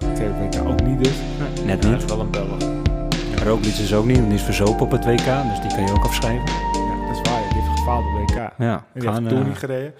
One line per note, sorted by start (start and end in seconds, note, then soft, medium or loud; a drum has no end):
0.00 0.54 D1 loud
0.00 1.63 D3 medium
0.00 4.11 D3 medium
0.00 4.15 D3 medium
0.00 8.25 F3 medium
0.00 0.53 A3 medium
0.00 4.11 C4 medium
0.00 1.63 D4 medium
0.00 4.15 E4 medium
0.00 1.63 F4 medium
0.00 1.64 C5 medium
0.00 0.08 D#5 medium
0.00 4.11 E5 medium
0.00 kick loud
0.00 closed hi-hat medium
0.09 1.67 E5 loud
0.53 0.78 D2 loud
0.53 4.25 C4 medium
0.53 closed hi-hat medium
0.79 1.78 D1 loud
0.79 kick medium
1.05 snare loud
1.05 closed hi-hat medium
1.57 4.15 F3 medium
1.57 closed hi-hat soft
1.82 2.35 D1 loud
1.82 kick loud
1.82 closed hi-hat medium
2.08 closed hi-hat medium
2.34 2.83 C1 loud
2.34 cross-stick medium
2.60 3.81 D3 medium
2.60 3.82 D4 medium
2.60 3.82 F4 medium
2.60 3.82 C5 medium
2.60 3.82 E5 loud
2.60 closed hi-hat medium
2.86 3.35 D1 medium
2.86 kick loud
3.12 snare loud
3.12 closed hi-hat medium
3.38 4.12 D1 loud
3.38 kick medium
3.38 cross-stick loud
3.64 open hi-hat medium
4.15 5.92 G1 loud
4.15 8.28 G3 medium
4.15 5.77 G3 medium
4.15 8.25 G3 medium
4.15 8.25 A#3 medium
4.15 5.77 D4 medium
4.15 5.78 A4 medium
4.15 8.28 A#4 medium
4.15 5.78 A#4 medium
4.15 5.78 F5 loud
4.15 kick loud
4.15 closed hi-hat medium
4.67 8.38 F4 medium
4.67 5.74 G5 loud
4.67 closed hi-hat medium
5.18 snare loud
5.18 closed hi-hat medium
5.70 8.38 D4 medium
5.70 6.23 A#5 loud
5.70 closed hi-hat medium
5.88 closed hi-hat medium
5.96 7.47 G1 loud
5.96 kick medium
6.05 closed hi-hat soft
6.22 7.03 A#5 loud
6.22 closed hi-hat medium
6.47 snare medium
6.74 7.95 G3 medium
6.74 7.95 D4 medium
6.74 7.95 A4 medium
6.74 7.96 A#4 medium
6.74 7.96 D5 medium
6.74 closed hi-hat medium
7.02 7.81 A5 loud
7.25 snare loud
7.25 closed hi-hat medium
7.51 8.26 D2 loud
7.51 kick medium
7.77 8.30 A#5 loud
7.77 closed hi-hat medium
8.29 8.38 G#1 loud
8.29 8.38 G3 medium
8.29 8.38 G#3 medium
8.29 8.38 A#3 medium
8.29 8.38 C4 medium
8.29 8.38 D#4 medium
8.29 8.38 A#4 medium
8.29 8.38 C5 medium
8.29 8.38 G#5 loud
8.29 kick loud
8.29 closed hi-hat medium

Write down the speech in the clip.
Tweede op het WK ook niet dus. Nee, net ja, niet. Dat is wel een Belg. Ja. Roglic is ook niet, want die is verzopen op het WK. Dus die kan je ook afschrijven. Ja, dat is waar. Die heeft gefaald op WK. Ja, en die gaan, heeft toen uh, niet gereden.